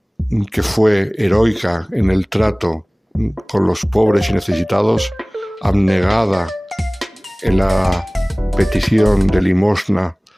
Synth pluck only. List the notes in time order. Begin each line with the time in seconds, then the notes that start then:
4.06 C5
4.21 F5
4.29 F5
4.52 D5
4.97 C5
5.12 C5
5.34 A4
5.42 A4
5.88 C5
6.33 D5
6.48 D5
6.71 F5
6.79 F5
7.24 A#5
7.70 D5
7.85 G5
7.92 G5
8.15 E5
8.61 D5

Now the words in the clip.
que fue heroica en el trato con los pobres y necesitados, abnegada en la petición de limosna